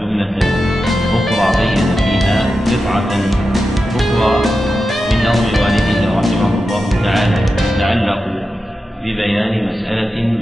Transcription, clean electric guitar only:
0.41 F2
0.65 A3
0.86 F3
1.09 A3
1.31 F4
1.53 C4
1.76 A3
1.99 F4
2.21 C2
2.43 C3
2.65 G2
2.88 C3
3.10 E4
3.32 G3
3.54 C3
3.77 E4
3.99 G#2
4.22 C4
4.44 G#3
4.67 C4
4.89 G#4
5.11 D#4
5.33 C4
5.56 G#4
5.78 A#2
6.01 D4
6.24 A#3
6.46 D4
6.68 A#4
6.91 F4
7.14 D4
7.36 A#4
7.58 C2 G2 C3 G3 E4

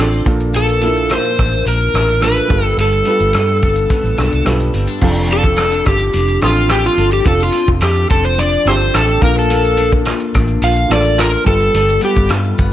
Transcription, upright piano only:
Already playing: F3
0.00 C4 D4 A4
0.25 F3 A#3 D4 A4
0.81 F3 A#3 D4 E4
2.21 F3 A#3 D4 A#4
2.48 G3 B3 F4 A4
3.06 G3 B3 F4 A4
4.45 G3 B3 F4 A4
5.01 F3 C4 D4 A4
6.42 F3 C4 D4 A4
7.25 F3 C4 D4 A4
8.65 F3 C4 D4 G4
9.22 F3 A#3 D4 A4
10.89 F3 A#3 D4 A4
11.45 G3 B3 F4 A4

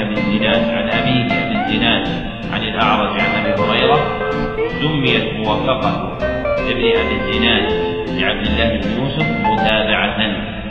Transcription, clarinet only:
0.16 A3
0.40 A#3
0.91 C4
1.30 C4
1.54 D4
3.20 C5
3.44 A#4
3.58 A4
3.83 G4
3.97 A4
4.20 A4
4.58 F4
5.10 D#4
6.21 C5
6.44 A#4
6.58 G4
6.82 F4
6.95 G4
7.19 G4
7.56 F4
8.09 D#4
9.20 A#4
9.44 F5
9.57 D5

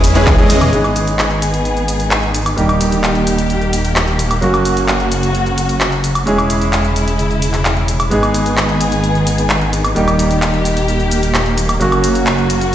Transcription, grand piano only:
Already playing: G#3 C#4 E4 G#4
0.14 G#3 C#4 E4 G#4
0.72 G#3 B3 D#4 G#4
2.56 G3 A#3 D#4 G4
4.41 F#3 A#3 C#4 F#4
6.26 G#3 C#4 E4 G#4
8.10 G#3 B3 D#4 G#4
9.95 G3 A#3 D#4 G4
11.80 F#3 A#3 C#4 F#4

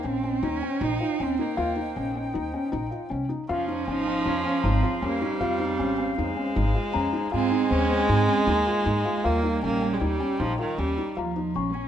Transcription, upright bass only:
0.05 A#1
0.43 D#2
0.81 A#1
1.20 D#2
1.58 D#2
1.97 A#1
2.35 D#2
2.73 A#1
3.11 C2
3.49 F2
3.88 G#1
4.26 F2
4.64 G#1
5.02 F2
5.41 F2
5.80 G#1
6.18 F2
6.56 G#1
6.95 F2
7.34 G#2
7.71 D#2
8.09 G#2
8.47 D#2
8.86 G#2
9.25 D#2
9.64 A#1
10.01 D#2
10.40 A#1
10.78 D#2
11.17 D#2
11.55 A#1

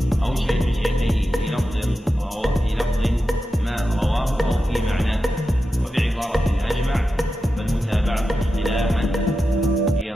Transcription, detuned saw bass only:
0.00 B1
0.12 E1
0.49 E1
1.58 B1
1.83 B1
2.44 E1
3.78 A1
4.02 E1
4.39 E1
5.48 B1
5.72 B1
6.34 E1
7.44 B1
7.56 A1
7.68 E1
7.92 E1
8.30 E1
9.39 B1
9.63 B1

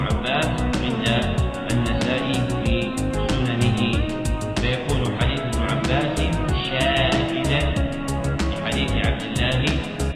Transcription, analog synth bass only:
0.10 B1
0.43 B1
0.58 B1
0.74 B1
1.06 B1
1.22 F#1
1.38 B1
1.70 B1
1.86 A1
2.02 B1
2.34 B1
2.50 B1
2.66 G#1
2.98 G#1
3.14 G#1
3.29 G#1
3.61 G#1
3.77 G#2
3.93 G#1
4.25 G#1
4.41 G#1
4.57 G#1
4.89 G#1
5.05 G#2
5.21 C#2
5.53 C#2
5.69 C#2
5.85 C#2
6.17 C#2
6.33 G#1
6.49 C#2
6.81 C#2
6.97 B1
7.13 C#2
7.44 C#2
7.60 C#2
7.76 C#2
8.08 C#2
8.24 C#2
8.40 C#2
8.72 C#2
8.88 G#1
9.04 C#2
9.36 C#2
9.52 B1
9.68 C#2
10.00 C#2

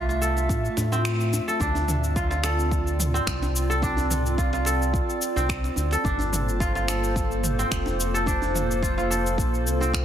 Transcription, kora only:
Already playing: C4 D4 A4
0.09 F4
0.22 A4
0.92 C4
1.48 A4
1.61 D4
2.16 F4
2.30 F4
2.44 A4
3.14 C4
3.70 A4
3.83 D4
4.38 F4
4.53 F4
4.66 A4
5.36 C4
5.92 A4
6.05 D4
6.60 F4
6.76 F4
6.88 A4
7.59 C4
8.14 A4
8.27 D4
8.83 F4
8.98 F4
9.10 A4
9.81 C4

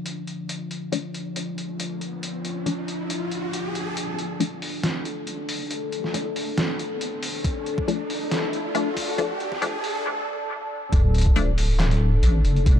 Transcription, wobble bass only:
3.96 D1
5.27 A1
5.49 F1
5.92 A1
6.14 C2
6.36 D1
8.10 D1
8.96 D1
9.18 D1
10.92 D1
12.23 A1
12.45 F1

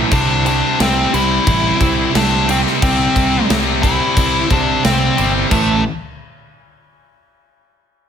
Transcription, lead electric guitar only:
0.13 D4
0.47 D4
0.82 C4
1.14 E4
2.17 D4
2.50 C4
2.83 C4
3.83 E4
4.52 D4
4.85 C4
5.51 A3

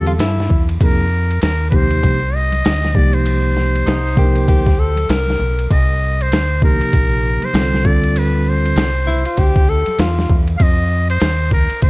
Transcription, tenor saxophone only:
0.07 F4
0.20 E4
3.86 D#4
4.18 G4
4.48 G4
4.79 A4
5.10 A#4
9.07 E4
9.26 F4
9.39 G4
9.69 A4
10.00 F4

